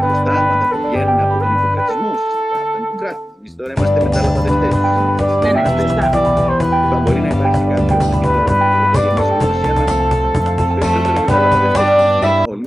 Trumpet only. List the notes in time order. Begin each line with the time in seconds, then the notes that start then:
0.01 B4
0.25 B4
0.71 A4
0.94 G4
1.42 B4
1.77 B4
1.89 A4
4.47 B4
4.72 B4
5.20 D5
5.55 E5
6.02 E5
6.13 D5
6.49 C5
6.60 B4
8.24 B4
8.48 B4
8.95 D5
9.18 A4
10.82 A4
11.29 B4
11.77 D5
12.23 E5